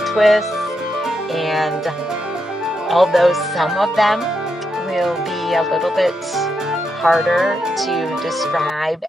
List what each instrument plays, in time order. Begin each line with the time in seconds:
Already playing: tin whistle D6
0.00 bouzouki A2 F3 A3 D4, accordion D5
0.13 accordion E5, tin whistle E6
0.24 bouzouki A2 F3 A3 D4, accordion F5, tin whistle F6
0.39 accordion E5, tin whistle E6
0.51 bouzouki A2 F3 A3 D4, accordion D5, tin whistle D6
0.66 bouzouki F3 A3 D4, accordion C5, tin whistle C6
0.77 bouzouki A2 F3 A3 D4, accordion C5, tin whistle C6
0.92 bouzouki F3 A3 D4, accordion D5
1.03 bouzouki G2 D3 A#3 D4, accordion A#4, tin whistle A#5
1.18 accordion G4, tin whistle G5
1.30 bouzouki G2 D3 A#3 D4, accordion G4, tin whistle G5
1.55 bouzouki G2 D3 A#3 D4
1.71 bouzouki D3 A#3 D4
1.83 bouzouki G2 D3 A#3 D4
1.98 bouzouki D3 A#3 D4
2.08 bouzouki A2 F3 A3 D4, accordion F4, tin whistle F5
2.23 accordion G4, tin whistle G5
2.34 bouzouki A2 F3 A3 D4, accordion F4, tin whistle F5
2.49 accordion G4, tin whistle G5
2.61 bouzouki A2 F3 A3, accordion A4, tin whistle A5
2.65 bouzouki D4
2.73 accordion F4 G4
2.77 bouzouki F3 A3 D4
2.86 bouzouki A2 F3, accordion G4, tin whistle G5
2.90 bouzouki A3 D4
3.00 bouzouki D4, accordion A4, tin whistle A5
3.05 bouzouki F3 A3
3.12 bouzouki G2, accordion A#4, tin whistle A#5
3.16 bouzouki D3 A#3 D4
3.28 accordion D5
3.40 bouzouki G2 D3 A#3, accordion G5, tin whistle G6
3.44 bouzouki D4
3.57 accordion F5
3.68 bouzouki G2 D3 A#3 D4, accordion G5, tin whistle G6
3.82 bouzouki D4, accordion A#4, tin whistle A#5
3.86 bouzouki D3 A#3
3.94 bouzouki G2 D3 A#3 D4, accordion D5, tin whistle D6
4.08 bouzouki D3 A#3 D4
4.20 bouzouki A2 D3 A3 F4, accordion F4, tin whistle F5
4.35 accordion G4, tin whistle G5
4.46 bouzouki A2 D3 A3 F4, accordion F4, tin whistle F5
4.60 accordion G4, tin whistle G5
4.72 bouzouki A2 D3 A3 F4, accordion A4, tin whistle A5
4.87 bouzouki A3 F4, accordion F4, tin whistle F5
4.91 bouzouki D3
5.01 bouzouki A2 D3 A3 F4
5.14 bouzouki D3 A3 F4, accordion G4, tin whistle G5
5.25 bouzouki A2 F3 D4 E4, accordion A4, tin whistle A5
5.52 bouzouki A2 F3 D4 E4
5.80 bouzouki A2 F3 D4 E4
5.94 bouzouki F3 D4 E4
6.06 bouzouki A2 F3 D4 E4
6.21 bouzouki F3 D4 E4
6.32 bouzouki A2 D3 A3 F4, accordion G4, tin whistle G5
6.47 bouzouki D3 A3 F4
6.57 bouzouki A2 D3 A3, accordion A4, tin whistle A5
6.62 bouzouki F4
6.73 bouzouki D3 A3 F4, accordion F5, tin whistle F6
6.84 bouzouki A2 D3 A3, accordion D5, tin whistle D6
6.88 bouzouki F4
6.99 bouzouki F4, accordion E5, tin whistle E6
7.03 bouzouki D3 A3
7.09 bouzouki A2 D3, accordion F5, tin whistle F6
7.14 bouzouki A3 F4
7.24 accordion D5, tin whistle D6
7.36 bouzouki G2 E3 C4 E4, accordion C5, tin whistle C6
7.49 accordion A#4, tin whistle A#5
7.54 bouzouki E3 C4 E4
7.62 bouzouki G2 E3, accordion A4, tin whistle A5
7.66 bouzouki C4 E4
7.77 bouzouki E4, accordion G4, tin whistle G5
7.81 bouzouki E3 C4
7.87 accordion G4
7.91 bouzouki G2 E3 C4 E4, tin whistle G5
8.03 bouzouki E4, accordion A#4, tin whistle A#5
8.08 bouzouki E3 C4
8.13 accordion D5, tin whistle D6
8.17 bouzouki G2 E3 C4 E4
8.29 accordion C5
8.33 tin whistle C6
8.39 bouzouki A2, accordion D5
8.44 bouzouki D3 A3 F4, tin whistle D6
8.54 accordion D5
8.58 bouzouki D3 A3 F4, tin whistle D6
8.66 accordion A4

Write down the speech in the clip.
twists. And although some of them will be a little bit harder to describe